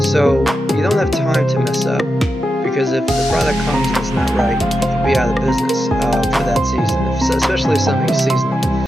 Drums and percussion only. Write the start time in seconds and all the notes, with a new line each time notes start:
0.04 closed hi-hat
0.47 clap, closed hi-hat
0.69 closed hi-hat
0.91 closed hi-hat
1.13 closed hi-hat
1.34 closed hi-hat
1.67 closed hi-hat
1.74 closed hi-hat
1.81 closed hi-hat
2.00 cross-stick
2.21 kick, snare
3.08 closed hi-hat, crash
3.41 closed hi-hat
3.84 closed hi-hat
3.95 clap, closed hi-hat
4.28 closed hi-hat
4.60 closed hi-hat
4.71 closed hi-hat
4.82 closed hi-hat
5.15 closed hi-hat
5.37 cross-stick
5.58 closed hi-hat
5.69 closed hi-hat
6.02 closed hi-hat
6.13 closed hi-hat
6.23 closed hi-hat
6.34 clap, open hi-hat
6.56 closed hi-hat
6.89 closed hi-hat
7.32 closed hi-hat
7.43 clap, closed hi-hat
7.75 closed hi-hat
8.08 closed hi-hat
8.19 closed hi-hat
8.30 closed hi-hat
8.63 closed hi-hat